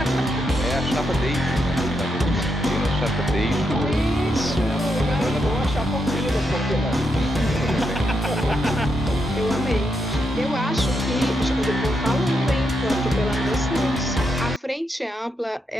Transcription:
0.05 picked electric bass C2, distorted electric guitar C3 G3 C4, snare, ride
0.27 picked electric bass G1, distorted electric guitar C3 G3 C4, ride
0.48 picked electric bass F1, distorted electric guitar F2 C3 F3, kick, crash
0.70 picked electric bass F1, ride
0.91 picked electric bass F1, distorted electric guitar F2 C3 F3, snare, ride
1.13 distorted electric guitar F2 C3 F3, kick, ride
1.34 picked electric bass F1, distorted electric guitar F2 C3 F3, ride
1.46 snare
1.56 picked electric bass F1, kick, snare, ride
1.77 picked electric bass F1, distorted electric guitar F2 C3 F3, snare, ride
1.99 distorted electric guitar F2 C3 F3, picked electric bass F2, ride
2.20 picked electric bass G1, distorted electric guitar G2 D3 G3, kick, ride
2.42 picked electric bass G1, ride
2.63 picked electric bass G1, distorted electric guitar G2 D3 G3, snare, ride
2.85 distorted electric guitar G2 D3 G3, kick, ride
3.06 picked electric bass G1, distorted electric guitar G2 D3 G3, ride
3.27 picked electric bass G1, kick, ride
3.49 picked electric bass G1, distorted electric guitar G2 D3 G3, snare
3.60 high tom
3.70 picked electric bass E1, distorted electric guitar G2 D3 G3, mid tom
3.81 floor tom
3.92 picked electric bass D1, distorted electric guitar D2 A2 D3, kick, open hi-hat
4.35 picked electric bass F1, distorted electric guitar F2 C3 F3, snare, open hi-hat
4.57 picked electric bass A1, distorted electric guitar A2 E3 A3, kick
4.79 open hi-hat
4.99 picked electric bass G1, distorted electric guitar G2 D3 G3, kick
5.20 picked electric bass D1, distorted electric guitar D2 A2 D3, snare, open hi-hat
5.42 kick, snare
5.64 picked electric bass F1, distorted electric guitar F2 C3 F3, kick, open hi-hat
5.86 picked electric bass G1, distorted electric guitar G2 D3 G3
6.07 snare, open hi-hat
6.18 snare
6.28 picked electric bass F1, distorted electric guitar F2 C3 F3, kick, crash
6.50 picked electric bass C2, distorted electric guitar C3 G3 C4
6.72 kick
6.92 picked electric bass D1, distorted electric guitar D2 A2 D3, snare, open hi-hat
7.13 picked electric bass C2, distorted electric guitar C3 G3 C4, kick, snare
7.35 picked electric bass D1, distorted electric guitar D2 A2 D3, kick, crash
7.78 picked electric bass F1, distorted electric guitar F2 C3 F3, snare, open hi-hat
7.99 picked electric bass A1, distorted electric guitar A2 E3 A3, kick
8.22 open hi-hat
8.42 picked electric bass G1, distorted electric guitar G2 D3 G3, kick
8.64 picked electric bass D1, distorted electric guitar D2 A2 D3, snare, open hi-hat
8.86 kick
9.07 picked electric bass F1, distorted electric guitar F2 C3 F3, kick, open hi-hat
9.28 picked electric bass G1, distorted electric guitar G2 D3 G3
9.50 snare, open hi-hat
9.61 snare
9.71 picked electric bass A1, distorted electric guitar A2 E3 A3, kick
9.93 open hi-hat
10.13 picked electric bass C2, distorted electric guitar C3 G3 C4, kick
10.35 distorted electric guitar D2 A2 D3
10.55 distorted electric guitar A2 E3 A3
10.76 picked electric bass C2, distorted electric guitar C3 G3 C4, kick, crash
10.98 picked electric bass C2, ride
11.19 picked electric bass C2, distorted electric guitar C3 G3 C4, snare, ride
11.41 distorted electric guitar C3 G3 C4, kick, ride
11.62 picked electric bass C2, distorted electric guitar C3 G3 C4, ride
11.84 picked electric bass C2, kick, snare, ride
12.05 picked electric bass C2, distorted electric guitar C3 G3 C4, snare, ride
12.27 distorted electric guitar C3 G3 C4, picked electric bass C3, ride
12.48 picked electric bass C2, distorted electric guitar C3 G3 C4, kick, ride
12.69 picked electric bass C2, ride
12.90 picked electric bass C2, distorted electric guitar C3 G3 C4, snare, ride
13.11 distorted electric guitar C3 G3 C4, kick, ride
13.31 picked electric bass C2, distorted electric guitar C3 G3 C4, ride
13.44 snare
13.54 picked electric bass C2, kick, ride
13.74 picked electric bass C2, distorted electric guitar C3 G3 C4, snare, ride
13.95 picked electric bass E1, distorted electric guitar C3 G3 C4, ride
14.16 picked electric bass F1, distorted electric guitar F2 C3 F3, kick, crash
14.38 picked electric bass F1, ride

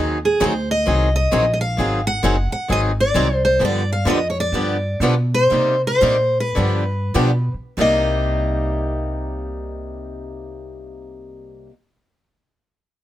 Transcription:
Already playing: upright bass D#2, steel-string acoustic guitar D#3 F#3 C4 D#4 G#4
0.25 steel-string acoustic guitar G#4
0.40 upright bass D2, steel-string acoustic guitar D#3 F#3 C4 D#4 G#4 C5
0.71 steel-string acoustic guitar D#5
0.86 upright bass C2, steel-string acoustic guitar D#3 F#3 C4 D#4 G#4
1.16 steel-string acoustic guitar D#5
1.31 upright bass A#1, steel-string acoustic guitar D#3 F#3 C4 D#4 G#4
1.54 steel-string acoustic guitar D#5
1.61 steel-string acoustic guitar F5
1.77 upright bass G#1, steel-string acoustic guitar D#3 F#3 C4 D#4 G#4
2.07 steel-string acoustic guitar F#5
2.23 upright bass F#1, steel-string acoustic guitar D#3 F#3 C4 D#4 G#4
2.52 steel-string acoustic guitar F#5, muted upright bass stroke
2.68 upright bass G#1, steel-string acoustic guitar D#3 F#3 C4 D#4 G#4
2.72 steel-string acoustic guitar D#5
3.00 steel-string acoustic guitar D5
3.14 upright bass C2, steel-string acoustic guitar D#3 F#3 C4 D#4 G#4
3.45 steel-string acoustic guitar C5
3.59 upright bass G2, steel-string acoustic guitar D3 F3 B3 D4 G4
3.65 steel-string acoustic guitar D5
3.92 steel-string acoustic guitar F5
4.05 upright bass F2, steel-string acoustic guitar D3 F3 B3 D4 G4
4.10 steel-string acoustic guitar D#5
4.30 steel-string acoustic guitar C#5
4.40 steel-string acoustic guitar D5
4.52 upright bass G2, steel-string acoustic guitar D3 F3 B3 D4 G4
5.00 upright bass B2, steel-string acoustic guitar D3 F3 B3 D4 G4
5.34 steel-string acoustic guitar C5
5.51 upright bass C3, steel-string acoustic guitar C3 G3 A#3 D#4 G4
5.87 steel-string acoustic guitar C5
6.02 upright bass A#2, steel-string acoustic guitar C3 G3 A#3 D#4 G4
6.40 steel-string acoustic guitar B4
6.55 upright bass G2, steel-string acoustic guitar D3 F3 B3 D4 G4
7.14 upright bass B2, steel-string acoustic guitar D3 F3 B3 D4 G4
7.54 muted upright bass stroke
7.77 upright bass C2, steel-string acoustic guitar C3 G3 A#3 D#4 G4 D#5

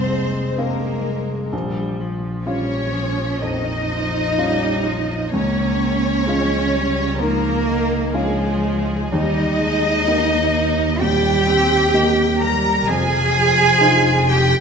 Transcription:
Already playing: double bass F1, felt piano C2 C4 G#4 F5, cello C4, violin section C5
0.09 viola G#3
0.57 cello A#3, felt piano C4 G#4 F5, violin section A#4
1.52 felt piano A#1, double bass A#1, viola G3
2.00 viola F3
2.46 viola G3, cello C#4, felt piano C#4 F4 F5, violin section C#5
2.93 viola F3
3.41 felt piano F2, viola D#3, cello D#4, violin section D#5
3.90 viola F3
4.38 viola G3, felt piano C#4 F4 F5
4.85 viola F3
5.32 double bass C#2, felt piano C#2, viola A#3, cello C#4, violin section C#5
6.26 viola G#3, felt piano C#4 F4 F5
6.73 viola G3
7.19 felt piano G#2, viola F3, cello A#3, violin section A#4
7.66 viola D#3
8.13 viola F3, cello G#3, felt piano C#4 F4 F5, violin section G#4
9.11 double bass D#2, felt piano D#2, viola G3, cello D#4, violin section D#5
9.60 viola G#3
10.07 viola A#3, felt piano A#3 G4 D#5
11.00 felt piano A#2, viola G3, cello G4, violin section G5
11.47 viola C4
11.94 viola A#3, felt piano A#3 G4 D#5
12.41 viola G3, cello A#4, violin section A#5
12.87 double bass F1, felt piano F2, viola F3, cello G#4, violin section G#5
13.81 felt piano D#4 F4 C5
14.30 cello G4, violin section G5

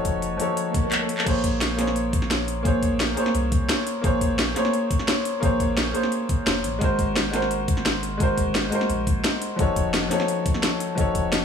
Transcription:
Already playing: sub bass F1, grand piano F3 D#4 F#4 A4 C#5
0.05 kick, closed hi-hat
0.14 sub bass F1
0.22 closed hi-hat
0.37 grand piano F3 D#4 F#4, closed hi-hat
0.41 grand piano A4 C#5
0.57 closed hi-hat, swell
0.74 kick, closed hi-hat
0.92 clap, closed hi-hat
1.09 closed hi-hat
1.18 clap
1.24 sub bass A#1, grand piano A#3 G#4 C5, kick, closed hi-hat, crash
1.29 grand piano C#5
1.44 kick, closed hi-hat
1.61 snare, closed hi-hat
1.76 grand piano A#3 G#4 C5, snare, closed hi-hat
1.81 grand piano C#5
1.87 snare
1.96 closed hi-hat
2.13 kick, closed hi-hat
2.22 snare
2.31 snare, closed hi-hat
2.48 closed hi-hat
2.63 sub bass A#1, grand piano A#3 G#4 C5, kick, closed hi-hat
2.68 grand piano C#5
2.83 kick, closed hi-hat
2.91 sub bass A#1
3.00 snare, closed hi-hat
3.14 grand piano A#3 G#4 C5, closed hi-hat
3.20 grand piano C#5
3.26 snare
3.35 sub bass C2, closed hi-hat
3.52 kick, closed hi-hat
3.69 snare, closed hi-hat
3.87 closed hi-hat
4.01 sub bass A#1, grand piano A#3 G#4 C5, kick, closed hi-hat
4.07 grand piano C#5
4.21 kick, closed hi-hat
4.30 sub bass A#1
4.39 snare, closed hi-hat
4.54 grand piano A#3 G#4 C5, snare, closed hi-hat
4.59 grand piano C#5
4.65 snare
4.73 closed hi-hat
4.91 kick, closed hi-hat
4.99 snare
5.08 snare, closed hi-hat
5.25 closed hi-hat
5.40 sub bass A#1, grand piano A#3 G#4 C5, kick, closed hi-hat
5.45 grand piano C#5
5.60 kick, closed hi-hat
5.69 sub bass A#1
5.77 snare, closed hi-hat
5.92 grand piano A#3 G#4 C5, closed hi-hat
5.97 grand piano C#5
6.03 snare
6.12 closed hi-hat
6.29 kick, closed hi-hat
6.47 sub bass F1, snare, closed hi-hat
6.64 sub bass A#1, closed hi-hat
6.79 sub bass G#1, grand piano G#3 F#4 A#4, kick, closed hi-hat
6.84 grand piano C5
6.99 kick, closed hi-hat
7.16 snare, closed hi-hat
7.31 grand piano G#3 F#4 A#4, snare, closed hi-hat
7.36 grand piano C5
7.42 snare
7.51 closed hi-hat
7.68 kick, closed hi-hat
7.77 snare
7.86 snare, closed hi-hat
8.03 closed hi-hat
8.17 sub bass G#1, grand piano G#3 F#4 A#4, kick, closed hi-hat
8.23 grand piano C5
8.38 kick, closed hi-hat
8.46 sub bass G#1
8.55 snare, closed hi-hat
8.69 grand piano G#3 F#4 A#4, closed hi-hat
8.75 grand piano C5
8.81 snare
8.90 sub bass A#1, closed hi-hat
9.07 kick, closed hi-hat
9.24 snare, closed hi-hat
9.42 closed hi-hat
9.56 sub bass F1, grand piano F3 D#4 F#4, kick, closed hi-hat
9.60 grand piano A4 C#5
9.76 kick, closed hi-hat
9.85 sub bass F1
9.94 snare, closed hi-hat
10.08 grand piano F3 D#4 F#4 A4, snare, closed hi-hat
10.14 grand piano C#5
10.20 snare
10.28 closed hi-hat
10.46 kick, closed hi-hat
10.54 snare
10.63 snare, closed hi-hat
10.80 closed hi-hat
10.95 sub bass F1, grand piano F3 D#4 F#4 A4, kick, closed hi-hat
11.00 grand piano C#5
11.15 kick, closed hi-hat
11.24 sub bass F1
11.32 snare, closed hi-hat

